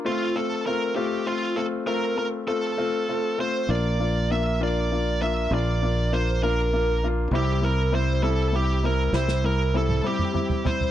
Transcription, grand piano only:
X:1
M:6/8
L:1/8
Q:3/8=66
K:F
V:1 name="Grand piano"
[A,CF] [A,CF] [A,CF] [A,CF] [A,CF] [A,CF] | [A,CF] [A,CF] [A,CF] [A,CF] [A,CF] [A,CF] | [B,DF] [B,DF] [B,DF] [B,DF] [B,DF] [B,DF] | [B,DF] [B,DF] [B,DF] [B,DF] [B,DF] [B,DF] |
[G,CE] [G,CE] [G,CE] [G,CE] [G,CE] [G,CE] | [G,CE] [G,CE] [G,CE] [G,CE] [G,CE] [G,CE] |]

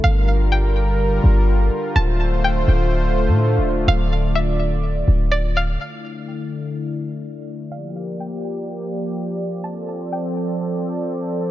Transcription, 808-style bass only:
X:1
M:4/4
L:1/16
Q:1/4=125
K:Dm
V:1 name="808-style bass" clef=bass
G,,,8- G,,,2 G,,,4 z2 | D,,,6 D,,,4- D,,, A,,2- A,,/2 D,,,2- D,,,/2 | D,,,8- D,,,2 D,,,6 | z16 |
z16 | z16 |]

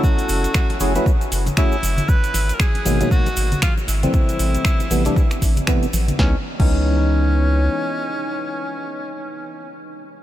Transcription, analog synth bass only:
X:1
M:4/4
L:1/16
Q:"Swing 16ths" 1/4=117
K:C#m
V:1 name="Analog synth bass" clef=bass
z2 F,,, z3 F,,, z3 F,,, z3 F,,, z | z2 G,,, z3 G,,, z3 G,,, z3 G,,, z | z2 A,,, z3 A,,, z3 A,,, z3 A,,, z | C,, z2 C,,8- C,, z4 |
z16 |]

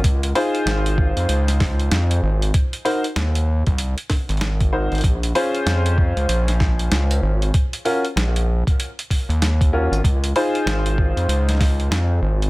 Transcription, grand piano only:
X:1
M:4/4
L:1/8
Q:"Swing 16ths" 1/4=96
K:Db
V:1 name="Grand piano"
z [EFAc]6- [EFAc] | z [EGBc] z4 z [EGBc] | z [DFAc]6- [DFAc] | z [DFGB] z4 z [DFGB] |
z [EFAc]6- [EFAc] |]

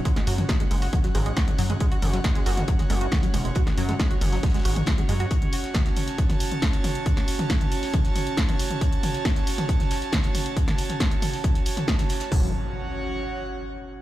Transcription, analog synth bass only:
X:1
M:4/4
L:1/8
Q:1/4=137
K:F#m
V:1 name="Analog synth bass" clef=bass
z F,, z F,,, z G,,, z F,, | z F,,, z F,,, z F,,, z E,,, | z F,, z F,,, z G,,, z F,, | z8 |
z8 | z8 | z8 | F,,, z6 z |]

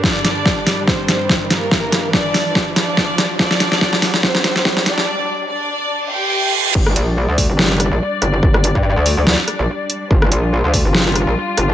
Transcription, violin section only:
X:1
M:4/4
L:1/8
Q:"Swing 16ths" 1/4=143
K:Gm
V:1 name="Violin section"
[Dd]4 [Cc]3 [B,B]- | [B,B]2 [Dd]3 [Dd]3 | [Dd]4 [Cc]3 [Dd]- | [Dd]2 [Dd]3 [Gg]3 |
z8 | z8 | z8 |]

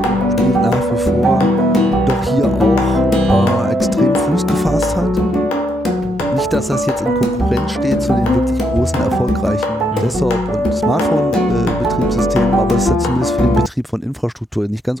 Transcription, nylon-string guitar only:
X:1
M:4/4
L:1/8
Q:1/4=175
K:Dmix
V:1 name="Nylon-string guitar"
[B,,D,G,B,G]2 [B,,D,G,B,G]2 z2 [D,G,B,G] [D,G,B,G] | [B,,E,G,B,E]2 [B,,E,G,B,E]2 z2 [E,G,B,E] [E,G,B,E] | [C,E,G,CE]2 [C,E,G,CE]2 z2 [E,G,CE] [E,G,CE] | [D,A,DF]2 [D,A,DF]2 z2 [D,A,DF] [A,DF] |
z8 | z8 | z8 | z8 |
[D,A,B,F] [A,B,F] [D,A,B,F] [A,B,F] z [A,B,F] [D,A,B,F]2 | [G,B,=F] [B,F] [G,B,F] [B,F] z [B,F] [G,B,F]2 |]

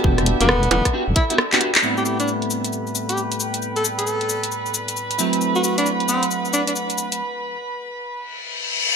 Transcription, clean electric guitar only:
X:1
M:4/4
L:1/16
Q:"Swing 16ths" 1/4=134
K:Ador
V:1 name="Clean electric guitar"
[B,DFG]3 [B,DFG] z4 [B,DFG] z2 [B,DFG] z [B,DFG] [B,DFG] z | [A,,G,B,CE]16- | [A,,G,B,CE]12- [A,,G,B,CE]2 [F,A,CE]2- | [F,A,CE]16 |
z16 |]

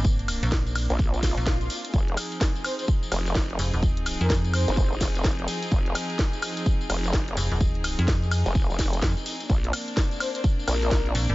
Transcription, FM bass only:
X:1
M:4/4
L:1/16
Q:"Swing 16ths" 1/4=127
K:Fdor
V:1 name="FM bass" clef=bass
A,,,3 B,,,4 z4 B,,,3 z2 | z12 z2 F,,, E,,,- | E,,,3 F,,4 z8 z | z12 z2 F,,, E,,,- |
E,,,3 F,,4 z4 z F,, z3 | z12 z2 B,,, A,,, |]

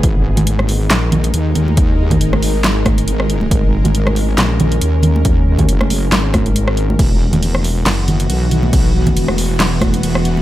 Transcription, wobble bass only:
X:1
M:4/4
L:1/8
Q:"Swing 16ths" 1/4=138
K:G#m
V:1 name="Wobble bass" clef=bass
G,,,4 A,,,2 D,,2- | D,,2 G,,,4 G,,,2 | G,,,4 A,,,2 D,,2- | D,,2 F,,,2 G,,,4 |
E,,,4 F,,,2 B,,,2- | B,,,2 E,,,4 E,,,2 |]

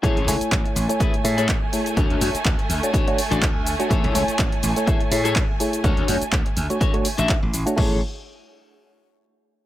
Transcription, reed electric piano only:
X:1
M:4/4
L:1/16
Q:"Swing 16ths" 1/4=124
K:A
V:1 name="Reed electric piano"
[A,EGc] z [A,Ecg]4- [A,Ecg] [A,Ecg]3 [A,EGc] [A,EGc] z2 [A,EGc]2 | [A,DFc] z [A,DFc] z4 [A,DFc] z [A,DFc] z4 z [A,DFc] | [A,EGc] z [A,Ecg]4- [A,Ecg] [A,Ecg]3 [A,EGc] [A,EGc] z2 [A,EGc]2 | [A,DFc] z [A,DFc] z4 [A,DFc] z [A,DFc] z4 z [A,DFc] |
[A,EGc]2 z12 z2 |]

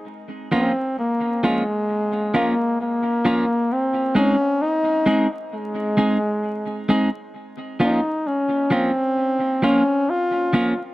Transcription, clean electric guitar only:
X:1
M:4/4
L:1/8
Q:"Swing 16ths" 1/4=66
K:Bbm
V:1 name="Clean electric guitar"
z [F,B,DF] z [F,B,DF] z [F,B,DF] z [F,B,DF] | z [A,CEA] z [A,CEA] z [A,CEA] z [A,CEA] | z [F,B,DF] z [F,B,DF] z [F,B,DF] z [F,B,DF] |]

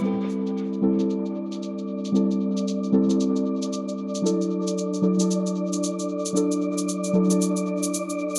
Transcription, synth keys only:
X:1
M:4/4
L:1/16
Q:"Swing 16ths" 1/4=114
K:Ador
V:1 name="Synth keys"
[G,CEA]6 [G,CEA] [G,CEA]8- [G,CEA] | [G,CEA]6 [G,CEA] [G,CEA]8- [G,CEA] | [F,DEA]6 [F,DEA] [F,DEA]8- [F,DEA] | [F,DEA]6 [F,DEA] [F,DEA]8- [F,DEA] |]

